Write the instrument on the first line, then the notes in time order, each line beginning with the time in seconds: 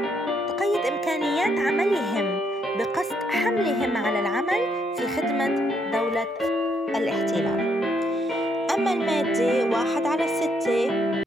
clean electric guitar
0.03 D4 A#4
0.27 F4 D5
0.74 F4 C5
1.21 D4 A#4
1.45 A#3 G4
1.69 A#3 G4
1.92 D4 A#4
2.16 G4 D5
2.63 G4 C5
3.10 D4 A#4
3.34 A3 F4
3.57 A3 F4
3.80 C4 A4
4.04 F4 D5
4.51 F4 C5
4.98 C4 A4
5.22 A3 F4
5.46 C#4 G4
5.70 C#4 A4
5.93 A4 D5
6.40 E4 C#5
6.88 C#4 A4
7.11 G3 E4
7.35 G3 E4
7.58 A#3 G4
7.82 E4 C5
8.29 E4 A#4
8.77 A#3 G4
9.00 G3 E4
9.24 G3 E4
9.48 A#3 G4
9.71 E4 C5
10.19 E4 A#4
10.65 A#3 G4
10.89 G3 E4
11.13 G3 E4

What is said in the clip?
تقيد إمكانيات عملهم بقصد حملهم على العمل في خدمة دولة الاحتلال. أما المادة واحد على ستة